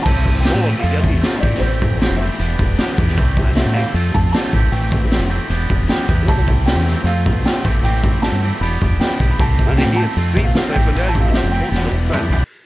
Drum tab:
CC |x---------------|----------------|----------------|----------------|
HH |----o---o---o---|o---o---o---o---|o---o---o---o---|o---o---o---o---|
SD |----o-------o--o|----o-------o--o|----o-o-----o---|----o-------o---|
T2 |----------------|----------------|----------------|----------------|
FT |----------------|----------------|----------------|----------------|
BD |o-o-------o---o-|--o-------o---o-|o-o-------o---o-|--o-------o---o-|

CC |----------------|----------------|----------------|----------------|
HH |o---o---o---o---|o---o---o---o---|o---o---o---o---|o---o-----------|
SD |----o-o-----o---|----o-------o---|----o-------o---|----o---o-------|
T2 |----------------|----------------|----------------|------------o---|
FT |----------------|----------------|----------------|--------------o-|
BD |o-o-------o---o-|--o-------o---o-|o-o-------o---o-|--o-------------|